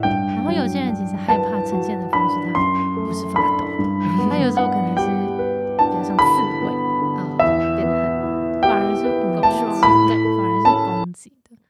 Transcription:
\new Staff \with { instrumentName = "Grand piano" } { \time 9/8 \key g \lydian \tempo 4. = 49 << { g''4. a''4 b''8 c'''4 b''8~ | b''4 fis''8 g''4 a''8 b''4. | e''4. g''4 a''8 b''4 a''8 | } \\ { g,8 fis8 d'8 b'8 fis'8 d'8 fis,8 a8 <d' a'>8 | g,8 b8 d'8 g'8 b'8 d'8 d8 b8 d8 | e,8 b8 e'8 g'8 b'8 e'8 a,8 a8 <cis' a'>8 | } >> }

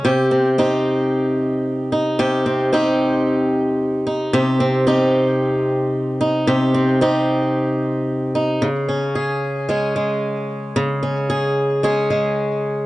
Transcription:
\new Staff \with { instrumentName = "Steel-string acoustic guitar" } { \time 4/4 \key c \phrygian \tempo 4 = 112 <c g'>8 c'8 <c' ees' g'>2~ <c' ees' g'>8 ees'8 | <c g'>8 c'8 <c' ees' g'>2~ <c' ees' g'>8 ees'8 | <c g'>8 c'8 <c' ees' g'>2~ <c' ees' g'>8 ees'8 | <c g'>8 c'8 <c' ees' g'>2~ <c' ees' g'>8 ees'8 |
des8 des'8 aes'4 <aes des' aes'>8 aes4. | des8 des'8 aes'4 <aes des' aes'>8 aes4. | }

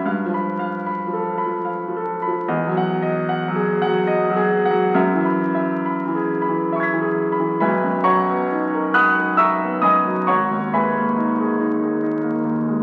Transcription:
<<
  \new Staff \with { instrumentName = "Grand piano" } { \time 3/4 \key b \major \tempo 4 = 69 << { r2. | r2. | r2 <e'' cis''' gis''' b'''>4 | <b' e'' gis'' b''>8 <cis'' fis'' ais'' cis'''>4 <fis'' b'' dis''' fis'''>8 <e'' ais'' cis''' e'''>8 <dis'' gis'' b'' dis'''>8 |
<cis'' fis'' ais'' cis'''>8 <b' e'' gis'' b''>2 r8 | } \\ { \tuplet 3/2 { f''8 b''8 f''8 b''8 a'8 b''8 f''8 a'8 b''8 } | \tuplet 3/2 { dis''8 fis''8 dis''8 fis''8 gis'8 fis''8 dis''8 gis'8 fis''8 } | \tuplet 3/2 { e''8 b''8 e''8 b''8 gis'8 b''8~ b''8 gis'8 b''8 } | r2. |
r2. | } >> }
  \new Staff \with { instrumentName = "Grand piano" } { \clef bass \time 3/4 \key b \major g,16 f8 r8 f8 f8 f8 f16 | e,16 fis8 r8 fis8 fis8 fis8 fis16 | fis,16 e8 r8 e8 e8 e8 e16 | b,,16 fis,16 fis16 b16 dis'16 ais'16 dis'16 ais'16 dis'16 b16 fis,16 fis16 |
gis,,16 dis,16 gis16 ais16 dis'16 gis'16 dis'16 gis'16 dis'16 ais16 dis,16 gis16 | }
>>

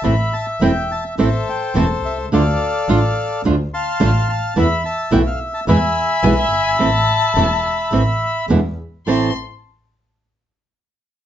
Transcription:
<<
  \new Staff \with { instrumentName = "Violin" } { \time 4/4 \key a \minor \tempo 4 = 107 r1 | r1 | r2. gis''16 e''8 gis''16 | a''2 r2 |
c'''8 r2. r8 | }
  \new Staff \with { instrumentName = "Bandoneon" } { \time 4/4 \key a \minor << { b''8 a''8 g''8 a''8 e''8 g''8 a''8 e''8 | f''2 r8 c'''4 a''8 | b''8 a''8 g''16 f''8 a''16 b''2~ | b''2. r4 |
a''8 r2. r8 | } \\ { e''2 <a' c''>2 | <a' d''>2 r8 <f'' a''>4. | e''2 <e'' gis''>2~ | <e'' gis''>2. r4 |
r1 | } >> }
  \new Staff \with { instrumentName = "Nylon-string guitar" } { \time 4/4 \key a \minor <e a c' e'>8 r8 <e a c' e'>8 r8 <e a c' e'>8 r8 <e a c' e'>8 r8 | <d a d' f'>8 r8 <d a d' f'>8 r8 <d a d' f'>8 r8 <d a d' f'>8 r8 | <e a b e'>8 r8 <e a b e'>8 r8 <b, e gis b e'>8 r8 <b, e gis b e'>8 r8 | <e a c' e'>8 r8 <e a c' e'>8 r8 <e a c' e'>8 r8 <b, d gis b e'>8 r8 |
<a, e a c' e'>8 r2. r8 | }
  \new Staff \with { instrumentName = "Double bass" } { \clef bass \time 4/4 \key a \minor a,,8 r8 e,,8 r8 a,,8 r8 e,,8 c,8 | d,8 r8 a,,8 r8 d,8 r8 a,,8 r8 | e,8 r8 b,,8 r8 e,8 r8 b,,8 g,,8 | a,,8 r8 e,,8 r8 a,,8 r8 e,8 r8 |
a,,8 r2. r8 | }
>>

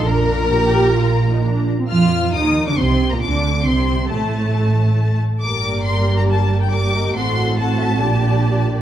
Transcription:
<<
  \new Staff \with { instrumentName = "Violin section" } { \time 4/4 \key bes \major \tempo 4 = 137 bes''2.~ bes''8 r8 | f'''4 ees'''8. d'''16 c'''8. bes''16 d'''4 | c'''4 a''2~ a''8 r8 | d'''4 c'''8. bes''16 a''8. g''16 d'''4 |
c'''4 a''2~ a''8 r8 | }
  \new Staff \with { instrumentName = "Violin section" } { \time 4/4 \key bes \major << { bes'2. r4 | f'4 ees'8. d'16 c'8. bes16 d'4 | c'4 a2~ a8 r8 | d''2. d''8 ees''8 |
fis''4 fis''8 e''8 d''2 | } \\ { r1 | r1 | r1 | bes'2. bes'4 |
a'4 a'4 g'2 | } >> }
  \new Staff \with { instrumentName = "Viola section" } { \time 4/4 \key bes \major <d' bes'>4 g'4 f'8. ees'16 d'8. c'16 | f'4 ees'8. d'16 c'8. bes16 d'4 | c'4 a2~ a8 r8 | <bes g'>2. <bes g'>4 |
<c' fis'>4 <c' fis'>4 <d' g'>2 | }
  \new Staff \with { instrumentName = "Cello section" } { \clef bass \time 4/4 \key bes \major bes,2.~ bes,8 r8 | f4 ees8. d16 c8. bes,16 d4 | c4 a,2~ a,8 r8 | g,1 |
a,2 bes,2 | }
  \new Staff \with { instrumentName = "Double bass section" } { \clef bass \time 4/4 \key bes \major bes,,2.~ bes,,8 r8 | f,4 ees,8. r16 c,8. r16 d,4 | c,4 a,,2~ a,,8 r8 | g,,1 |
a,,2 bes,,2 | }
>>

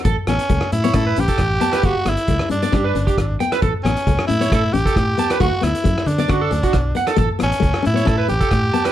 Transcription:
<<
  \new Staff \with { instrumentName = "Clean electric guitar" } { \time 4/4 \key a \mixolydian \tempo 4 = 135 a'16 r4. cis''16 a'16 b'16 r16 a'16 r8 a''16 b'16 | g'16 r4. d''16 g'16 b'16 r16 g'16 r8 g''16 b'16 | a'16 r4. cis''16 a'16 r8 a'16 r8 a''16 b'16 | fis'16 r4. d''16 fis'16 a'16 r16 fis'16 r8 fis''16 a'16 |
a'16 r4. cis''16 a'16 b'16 r16 a'16 r8 a''16 b'16 | }
  \new Staff \with { instrumentName = "Tenor saxophone" } { \time 4/4 \key a \mixolydian r8 cis'4 e'4 g'4. | fis'8 e'4 d'2 r8 | r8 cis'4 e'4 g'4. | fis'8 e'4 d'2 r8 |
r8 cis'4 e'4 g'4. | }
  \new Staff \with { instrumentName = "Steel-string acoustic guitar" } { \time 4/4 \key a \mixolydian r8 b8 a8 cis'16 b16 cis'8 cis'8 r8 b8 | a8 b8 a8 cis'16 b16 cis'8 cis'8 r8 b8 | a8 b8 a8 cis'16 b16 cis'8 cis'8 r8 b8 | a8 b8 a8 cis'16 b16 cis'8 cis'8 r8 b8 |
a8 b8 a8 cis'16 b16 cis'8 cis'8 r8 b8 | }
  \new Staff \with { instrumentName = "Fingered electric bass" } { \clef bass \time 4/4 \key a \mixolydian a,,16 r16 a,,16 r16 cis,16 r16 a,8 a,8 a,,16 r16 a,,8 r8 | g,,16 r16 g,,16 r16 cis,16 r16 g,8 g,8 g,,16 r16 gis,,8 r8 | a,,16 r16 a,,16 r16 cis,16 r16 a,8 a,8 a,,16 r16 a,8 r8 | d,16 r16 d,16 r16 fis,16 r16 d8 d8 d,16 r16 b,,8 r8 |
a,,16 r16 a,,16 r16 cis,16 r16 a,8 a,8 a,,16 r16 a,8 r8 | }
  \new DrumStaff \with { instrumentName = "Drums" } \drummode { \time 4/4 <hh bd>8 <hh ss>16 hh16 <hh bd>16 ss16 hh16 hh16 <hh bd ss>8 hh16 <hh bd>16 <hh bd ss>8 hh16 <hh ss>16 | <hh bd>8 <hh ss>16 hh16 <hh bd>16 ss16 hh16 hh16 <hh bd ss>8 hh16 <hh bd>16 <hh bd ss>8 hh16 <hh ss>16 | <hh bd>8 <hh ss>16 hh16 <hh bd>16 ss16 hh16 hh16 <hh bd ss>8 hh16 <hh bd>16 <hh bd ss>8 hh16 <hh ss>16 | <hh bd>8 <hh ss>16 hh16 <hh bd>16 ss16 hh16 hh16 <hh bd ss>8 hh16 <hh bd>16 <hh bd ss>8 hh16 <hh ss>16 |
<hh bd>8 <hh ss>16 hh16 <hh bd>16 ss16 hh16 hh16 <hh bd ss>8 hh16 <hh bd>16 <hh bd ss>8 hh16 <hh ss>16 | }
>>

